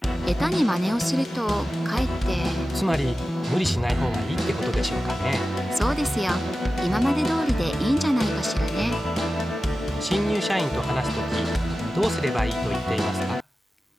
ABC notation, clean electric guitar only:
X:1
M:4/4
L:1/8
Q:1/4=126
K:D
V:1 name="Clean electric guitar"
[E,,E,F,B,EF]8 | [E,,E,F,B,EF]6- [E,,E,F,B,EF] z | E,,2 F, B, F E F B, | E,,2 F, B, F E F D, |
D,2 E, A, D E D A, | D,2 E, A, D E D A, | E,,2 E, B, E F E B, |]